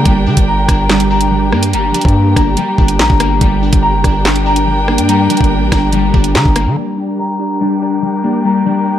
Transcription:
Already playing: D4 G4 A#4 G5 A#5
0.05 G1 G3, kick, closed hi-hat
0.26 D3 D4
0.37 G1, kick, closed hi-hat
0.48 A#5
0.68 G1 D4, kick, cross-stick, closed hi-hat
0.89 G3 D4, snare, clap, closed hi-hat
1.00 closed hi-hat
1.11 D4 A#5
1.21 closed hi-hat
1.31 G3
1.52 G2 A#3 D4, cross-stick
1.63 closed hi-hat
1.73 G1 G3 A#5, closed hi-hat
1.94 G3 D4, closed hi-hat
2.01 G2, kick, closed hi-hat
2.08 closed hi-hat
2.36 G1 D4 A#5, kick, cross-stick, closed hi-hat
2.57 G3, closed hi-hat
2.78 G1 D4, kick
2.88 closed hi-hat
2.99 A#1 A#5, snare, clap
3.10 G1, kick
3.20 A#3, cross-stick, closed hi-hat
3.41 G1 G3 D4 A#4 G5, kick, closed hi-hat
3.63 D4
3.73 G1, kick, closed hi-hat
3.82 A#5
3.94 F#1
4.04 G1 D4, kick, cross-stick, closed hi-hat
4.25 G3 D4, snare, clap, closed hi-hat
4.36 closed hi-hat
4.46 D4 A#5
4.56 closed hi-hat
4.67 G3
4.88 A#3 D4, cross-stick
4.98 G2, closed hi-hat
5.09 G3 A#5, closed hi-hat
5.30 G3 D4, closed hi-hat
5.37 G1, kick, closed hi-hat
5.44 closed hi-hat
5.62 A1
5.72 G1 D4 A#5, kick, cross-stick, snare, closed hi-hat
5.93 G3, closed hi-hat
6.13 G1 D4, kick
6.24 closed hi-hat
6.35 D3 A#5, snare, clap
6.45 G1, kick
6.56 A#3, cross-stick, closed hi-hat
6.66 D3
6.77 G3 D4 G4 A#4 G5
6.98 D4
7.19 A#5
7.40 D4
7.61 G3 D4
7.82 D4 A#5
8.02 G3
8.24 A#3 D4
8.45 G3 A#5
8.66 G3 D4

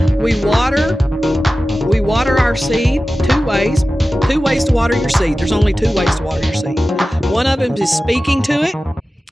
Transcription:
Already playing: D#4 C#5 F#5
0.08 D#1, kick, closed hi-hat
0.19 C#3
0.31 D#3, kick, snare, open hi-hat
0.42 D#1 D#3 C#4 F4 F#4 A#4, closed hi-hat
0.53 D#2, kick, clap, closed hi-hat
0.66 D#2
0.77 D#1 D#2, snare, open hi-hat
0.89 G#2, closed hi-hat
1.00 D#1 C#3, kick, closed hi-hat
1.12 D#3
1.23 D#1 D#3 C#4 F4 F#4 A#4, open hi-hat
1.35 D#2, closed hi-hat
1.46 D#2, kick, clap, closed hi-hat
1.58 D#1 D#2
1.69 G#2, open hi-hat
1.81 C#3 C#4 F4 F#4 A#4, closed hi-hat
1.92 D#1 D#3, kick, closed hi-hat
2.04 D#3
2.15 D#2, kick, open hi-hat
2.27 D#1 D#2 C#4 F4 F#4 G#4, closed hi-hat
2.38 D#2, kick, clap, closed hi-hat
2.50 G#2
2.62 D#1 C#3, open hi-hat
2.73 D#3, snare, closed hi-hat
2.85 D#1 D#3, kick, closed hi-hat
2.96 D#2
3.08 D#1 D#2, open hi-hat
3.19 D#2 C#4 F4 F#4 C#5, closed hi-hat
3.30 G#2, kick, clap, closed hi-hat
3.43 D#1 C#3
3.54 D#3 C#4 F4 F#4 C5, open hi-hat
3.66 D#3, closed hi-hat
3.77 D#1 D#2, kick, closed hi-hat
3.89 D#2
4.00 D#2, kick, snare, open hi-hat
4.12 D#1 G#2 C#4 F4 F#4 A#4, closed hi-hat
4.23 C#3, kick, clap, closed hi-hat
4.35 D#3
4.46 D#1 D#3, snare, open hi-hat
4.58 D#2, closed hi-hat
4.69 D#1 D#2, kick, closed hi-hat
4.81 D#2
4.92 D#1 G#2 C#4 F4 F#4 A#4, open hi-hat
5.04 C#3, closed hi-hat
5.15 D#3, kick, clap, closed hi-hat
5.27 D#1 D#3
5.38 D#2, open hi-hat
5.50 D#2 C#4 F4 F#4 A#4, closed hi-hat
5.62 D#1 D#2, kick, closed hi-hat
5.73 G#2
5.85 C#3, kick, open hi-hat
5.96 D#1 D#3 C#4 F4 F#4 G#4, snare, closed hi-hat
6.07 D#3, kick, clap, closed hi-hat
6.20 D#2
6.31 D#1 D#2, open hi-hat
6.43 D#2, snare, closed hi-hat
6.54 G#2, closed hi-hat
6.66 C#3
6.77 D#2 C#4 F4 F#4 A#4, open hi-hat
6.89 F#3 C#4 F4 F#4 C5, closed hi-hat
7.00 F#3, clap, closed hi-hat
7.12 D#2, closed hi-hat
7.23 C#2 C#4 F4 F#4 A#4, open hi-hat
7.35 D#2, closed hi-hat
7.46 D#2
7.58 G#2
7.69 C#3
7.81 D#3 F#5 G#5
7.92 D#3 G#5
8.04 D#2
8.15 D#2 C#6
8.27 D#2 C#6
8.39 G#2
8.51 C#3
8.62 D#3
8.74 D#3
8.85 D#2
8.97 D#2

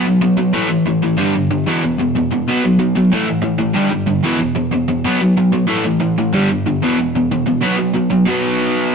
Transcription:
0.06 B2 F#3
0.21 B2 F#3
0.37 B2 F#3
0.53 A2 E3 A3
0.69 A2 E3
0.86 A2 E3
1.02 A2 E3
1.17 G2 D3 G3
1.35 G2 D3
1.51 G2 D3
1.66 E2 B2 E3
1.83 E2 B2
1.98 E2 B2
2.15 E2 B2
2.31 E2 B2
2.48 B2 F#3 B3
2.64 B2 F#3
2.79 B2 F#3
2.96 B2 F#3
3.12 A2 E3 A3
3.27 A2 E3
3.42 A2 E3
3.59 A2 E3
3.74 G2 D3 G3
3.91 G2 D3
4.07 G2 D3
4.24 E2 B2 E3
4.39 E2 B2
4.55 E2 B2
4.72 E2 B2
4.88 E2 B2
5.05 B2 F#3 B3
5.21 B2 F#3
5.37 B2 F#3
5.52 B2 F#3
5.67 A2 E3 A3
5.85 A2 E3
6.00 A2 E3
6.18 A2 E3
6.33 G2 D3 G3
6.49 G2 D3
6.66 G2 D3
6.82 E2 B2 E3
6.99 E2 B2
7.16 E2 B2
7.32 E2 B2
7.46 E2 B2
7.62 B2 F#3 B3
7.78 B2 F#3
7.94 B2 F#3
8.11 B2 F#3
8.26 B2 F#3
8.30 B3

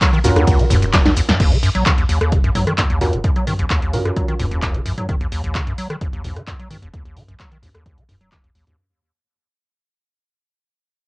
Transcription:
Already playing: A#4
0.01 F#3, kick, clap, closed hi-hat, ride, shaker
0.13 D#3, shaker
0.24 D#2 C#4 F4 F#4 A#4, mid tom, open hi-hat, shaker
0.36 D#2, cross-stick, closed hi-hat, high conga, shaker
0.47 C#2 D#2, kick, closed hi-hat, ride, shaker
0.59 D#3, closed hi-hat, shaker
0.70 D#1 D#2, mid tom, open hi-hat, shaker
0.82 D#1, closed hi-hat, shaker
0.93 D#1 D#2, kick, snare, clap, closed hi-hat, ride, shaker
1.06 D#2, snare, closed hi-hat, high conga, shaker
1.17 D#2, open hi-hat, shaker
1.29 D#2, snare, closed hi-hat, mid tom, shaker
1.40 D#1 D#2, kick, closed hi-hat, crash
1.52 D#3, closed hi-hat
1.63 F#2, open hi-hat
1.75 A#1 F#3, closed hi-hat
1.86 D#3, kick, clap, closed hi-hat
1.98 D#2, closed hi-hat
2.09 D#2, open hi-hat
2.21 D#2, cross-stick, closed hi-hat
2.32 F#1 D#3, kick, closed hi-hat
2.44 F#2, closed hi-hat
2.55 A#1 F#3, mid tom, open hi-hat
2.67 D#3, cross-stick, closed hi-hat
2.78 D#2, kick, clap, closed hi-hat
2.90 D#2, closed hi-hat
3.01 D#2 C#4 F4 F#4 A#4, mid tom, open hi-hat
3.13 D#1 D#3, closed hi-hat
3.24 F#2, kick, closed hi-hat
3.36 F#3, closed hi-hat
3.47 D#3, mid tom, open hi-hat
3.59 A#1 D#2, closed hi-hat
3.70 D#2, kick, clap, closed hi-hat
3.82 D#2, closed hi-hat
3.93 D#3 C#4 F4 F#4 A#4, mid tom, open hi-hat
4.05 F#2, cross-stick, closed hi-hat
4.17 C#2 F#3, kick, closed hi-hat
4.28 D#3, closed hi-hat
4.40 D#1 D#2, mid tom, open hi-hat
4.52 D#2, closed hi-hat
4.63 D#2, kick, clap, closed hi-hat
4.75 D#3, closed hi-hat
4.86 A#1 F#2, open hi-hat
4.98 F#3, closed hi-hat, mid tom
5.09 D#1 D#3, kick, closed hi-hat
5.21 D#2, closed hi-hat
5.32 D#2, open hi-hat
5.44 A#1 D#2, closed hi-hat
5.55 D#3, kick, clap, closed hi-hat
5.67 F#2, closed hi-hat
5.78 F#3, open hi-hat
5.90 D#3, cross-stick, closed hi-hat
6.01 F#1 D#2, kick, closed hi-hat
6.13 D#2, closed hi-hat
6.24 A#1 D#2, mid tom, open hi-hat
6.36 D#3, cross-stick, closed hi-hat
6.47 F#2, kick, clap, closed hi-hat
6.59 F#3, closed hi-hat
6.70 D#3, mid tom, open hi-hat
6.82 D#1 D#2, closed hi-hat
6.93 D#2, kick, closed hi-hat
7.05 D#2, closed hi-hat
7.17 D#3, mid tom, open hi-hat
7.28 A#1 F#2, closed hi-hat
7.39 F#3, kick, clap, closed hi-hat
7.51 D#3, closed hi-hat
7.62 D#2, mid tom, open hi-hat
7.74 D#2, cross-stick, closed hi-hat
7.86 C#2 D#2, kick, closed hi-hat
7.98 D#3, closed hi-hat
8.09 D#1 F#2, mid tom, open hi-hat
8.21 F#3, closed hi-hat
8.32 D#3, kick, clap, closed hi-hat
8.44 D#2, closed hi-hat
8.55 A#1 D#2, open hi-hat
8.67 D#2, closed hi-hat, mid tom

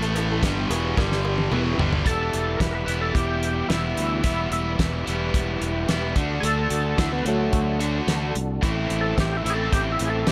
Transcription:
Already playing: A1 A2 E3 A3 E4 A4
0.02 closed hi-hat
0.15 closed hi-hat, cowbell
0.42 G1 G2 D3 G3 B3 E4 G4, kick, snare, closed hi-hat
0.70 E1 E2 B2 E3, closed hi-hat, cowbell
0.97 G1 G2 D3 G3 D4 G4, kick, snare, cowbell
1.12 snare
1.25 cowbell
1.38 high tom
1.51 E1 E2 B2 E3 B3 E4 G4, mid tom, cowbell
1.78 G1 G2 D3 G3, floor tom
1.93 floor tom
2.05 E1 E3 G3 B3 E4 G4 A4, kick, closed hi-hat
2.33 E1, closed hi-hat
2.57 E1 A#4, kick
2.61 B4, snare, closed hi-hat
2.70 A#4
2.75 B4
2.86 E1 E3 G3 B3 E4, closed hi-hat
3.01 A4
3.14 E1 G4, kick, closed hi-hat
3.43 closed hi-hat
3.69 E1 E3 G3 B3 E4, snare, closed hi-hat
3.97 D2, closed hi-hat
4.24 E1 E3 G3 B3 E4 G4, kick, closed hi-hat
4.51 E1 E4, closed hi-hat
4.79 E1, kick, snare, closed hi-hat
5.06 E1 E3 G3 B3 E4, closed hi-hat
5.34 E1, kick, closed hi-hat
5.61 E1, closed hi-hat
5.88 E1 E3 G3 B3 E4, snare, closed hi-hat
6.15 D2 D3 A3 D4 F#4, kick, closed hi-hat
6.20 D4 F#4 A4
6.40 D2 G#4, closed hi-hat
6.45 A4
6.70 D2, closed hi-hat
6.98 D2 D3 A3 D4 E4 F#4, kick, snare, closed hi-hat
7.13 B3
7.25 D2 F#3 A3, closed hi-hat
7.53 D2, kick, closed hi-hat
7.80 D3 A3 D4 F#4, closed hi-hat
8.07 D2, snare, closed hi-hat
8.35 C2, closed hi-hat
8.62 A1 A2 E3 A3 C4 E4 A4, kick, closed hi-hat
8.90 A1, closed hi-hat
9.01 A4
9.18 A1 G4, kick, snare, closed hi-hat
9.37 E4
9.44 A1 A2 E3 A3 C4 E4, closed hi-hat
9.50 G#4
9.55 A4
9.73 A1 G4, kick, closed hi-hat
9.92 E4
9.99 A1, closed hi-hat
10.05 G#4
10.10 A4
10.27 A2 E3 A3, snare, closed hi-hat

